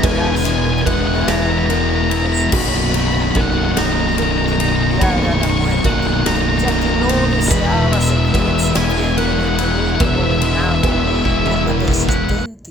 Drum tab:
CC |------------|x-----------|------------|------------|
RD |x-x-x-x-x-x-|--x-x-x-x-x-|x-x-x-x-x-x-|x-x-x-x-x-x-|
SD |------o-----|------o-----|------o-----|------o-----|
T1 |------------|------------|------------|------------|
BD |o---o-------|o---o-------|o---o-------|o---o-------|

CC |------------|
RD |x-x-x-------|
SD |------------|
T1 |-------o----|
BD |o---o-o--ooo|